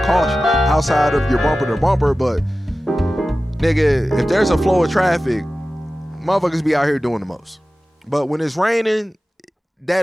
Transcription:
0.00 0.22 A#1 loud
0.00 0.12 A#3 medium
0.00 0.12 F4 medium
0.00 0.12 G4 medium
0.00 0.12 C#5 loud
0.13 0.42 C#4 medium
0.13 0.43 G4 medium
0.13 0.43 A#4 medium
0.13 0.43 D#5 loud
0.23 0.41 C#2 loud
0.42 0.71 C#4 medium
0.42 0.71 G4 loud
0.42 0.71 A#4 medium
0.42 0.71 F5 loud
0.42 muted upright bass stroke soft
0.54 0.83 C2 loud
0.84 1.14 A#1 medium
0.84 1.31 A#3 medium
0.84 1.32 F4 medium
0.84 1.31 G4 medium
0.84 1.31 C#5 loud
1.16 1.45 G1 medium
1.36 1.75 C4 medium
1.36 1.75 F4 medium
1.36 1.75 G#4 medium
1.36 1.75 D5 medium
1.46 1.75 A#1 medium
1.77 2.06 C2 loud
2.07 2.37 F2 medium
2.37 2.67 G2 medium
2.68 2.98 D#2 medium
2.87 3.16 F3 medium
2.87 3.16 G#3 medium
2.87 3.16 C4 medium
2.87 3.16 D#4 medium
2.87 3.16 G4 medium
2.98 3.16 F2 loud
3.17 3.28 F3 medium
3.17 3.28 G#3 medium
3.17 3.29 A#3 medium
3.17 3.29 D#4 medium
3.17 3.29 G#4 medium
3.17 muted upright bass stroke soft
3.29 3.59 A#1 medium
3.59 3.90 G#1 medium
3.90 4.21 C2 medium
4.11 4.39 F3 medium
4.11 4.39 G#3 medium
4.11 4.39 A#3 medium
4.11 4.39 D#4 medium
4.11 4.39 G#4 medium
4.22 4.52 C#2 loud
4.41 4.52 F3 medium
4.41 4.52 A#3 medium
4.41 4.52 C#4 medium
4.41 4.52 D#4 medium
4.41 4.52 G4 medium
4.47 8.46 D#2 medium
4.47 8.47 D#3 medium
4.52 8.44 D#2 loud
4.52 8.49 C#4 medium
4.52 8.50 F4 medium
4.59 8.52 G4 medium

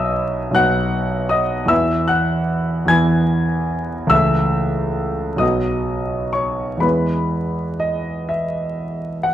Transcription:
0.00 0.50 B1 medium
0.00 0.51 F#3 soft
0.00 0.51 B3 soft
0.00 0.52 D#4 medium
0.00 1.31 D#5 medium
0.00 0.52 E5 medium
0.00 1.29 D#6 medium
0.00 0.55 E6 medium
0.51 1.65 B1 medium
0.51 1.65 F#3 soft
0.51 1.66 B3 soft
0.51 1.31 F#6 medium
0.56 1.67 D#4 soft
0.56 1.27 F#5 medium
1.29 1.68 D#5 medium
1.29 1.70 D#6 medium
1.66 2.84 E2 medium
1.66 2.84 E3 soft
1.66 2.85 B3 soft
1.66 2.86 E4 soft
1.66 2.07 E5 medium
1.66 2.09 E6 medium
2.08 2.85 F#5 medium
2.08 2.89 F#6 medium
2.86 4.06 E2 medium
2.86 4.07 E3 soft
2.86 4.07 B3 soft
2.86 4.07 G#5 medium
2.86 4.11 G#6 medium
2.90 4.08 E4 soft
4.07 5.35 C#2 medium
4.07 5.36 E3 soft
4.07 5.37 A3 soft
4.07 5.37 A4 soft
4.07 5.37 E5 medium
4.07 5.41 E6 medium
5.36 6.76 B1 medium
5.36 6.77 F#3 soft
5.36 6.77 B3 soft
5.36 6.78 F#4 soft
5.36 6.29 D#5 medium
5.36 6.32 D#6 medium
6.33 6.79 C#5 soft
6.33 6.82 C#6 medium
6.77 9.34 E2 soft
6.77 9.34 G#3 soft
6.77 9.34 B3 soft
6.77 9.26 B5 medium
6.82 9.34 E4 soft
6.82 9.23 B4 soft
7.80 8.29 D#5 medium
8.29 9.26 E5 medium
9.23 9.34 F#5 medium

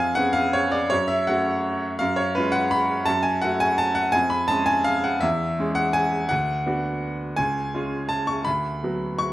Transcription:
0.00 0.16 F2 medium
0.00 0.16 G#5 loud
0.15 0.87 B3 medium
0.15 0.87 C#4 medium
0.15 0.87 G#4 medium
0.15 0.35 F#5 loud
0.33 0.53 F5 loud
0.53 0.73 C#5 loud
0.72 0.90 D5 loud
0.90 1.27 F#2 medium
0.90 1.09 C#5 loud
1.08 1.27 E5 loud
1.27 1.96 A3 medium
1.27 1.97 C#4 medium
1.27 1.97 F#4 medium
1.27 1.64 F#5 loud
1.99 2.35 F#2 medium
1.99 2.17 F5 loud
2.16 2.35 C#5 loud
2.35 3.04 G#3 medium
2.35 3.04 C#4 medium
2.35 3.04 F4 medium
2.35 2.54 B4 loud
2.52 2.71 F#5 loud
2.71 3.07 B5 loud
3.06 3.42 F#2 medium
3.06 3.24 A5 loud
3.23 3.42 G#5 loud
3.42 4.11 A3 medium
3.42 4.11 C#4 medium
3.42 4.12 F#4 medium
3.42 3.61 F#5 loud
3.60 3.79 G#5 loud
3.78 3.97 A5 loud
3.95 4.13 F#5 loud
4.12 4.49 F2 medium
4.12 4.31 G#5 loud
4.30 4.49 B5 loud
4.48 5.19 G#3 medium
4.48 5.20 C#4 medium
4.48 5.19 G#4 medium
4.48 4.67 A5 loud
4.66 4.86 G#5 loud
4.84 5.04 F5 loud
5.04 5.22 F#5 loud
5.21 5.57 E2 medium
5.21 5.75 E5 loud
5.59 6.26 G#3 medium
5.59 6.26 C#4 medium
5.59 6.27 G#4 medium
5.75 5.94 F#5 loud
5.93 6.29 G#5 loud
6.29 6.65 D2 medium
6.29 7.37 F#5 loud
6.66 7.34 B3 medium
6.66 7.34 D4 medium
6.66 7.34 F#4 medium
7.36 7.72 C#2 medium
7.36 8.10 G#5 loud
7.74 8.43 G#3 soft
7.74 8.44 C#4 soft
7.74 8.44 F4 medium
8.09 8.28 A5 loud
8.27 8.46 C#6 loud
8.45 8.82 D2 medium
8.45 9.19 B5 loud
8.83 9.32 F#3 soft
8.83 9.32 B3 soft
8.83 9.32 F#4 soft
9.19 9.32 C#6 loud

